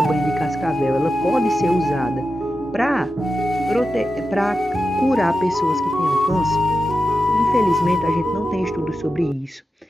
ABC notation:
X:1
M:4/4
L:1/16
Q:1/4=77
K:C#dor
V:1 name="Flute"
f3 g8- g3 z2 | f3 e3 f2 g2 a2 b2 c'2 | a3 b8- b3 z2 |]
V:2 name="Grand piano"
B,,, G C E G C E G B,,, E C E G C E G | B,,, G C F G C F G F,, G C F G C F G | G,,, G A, F G A, F G D,, G A, F G A, F G |]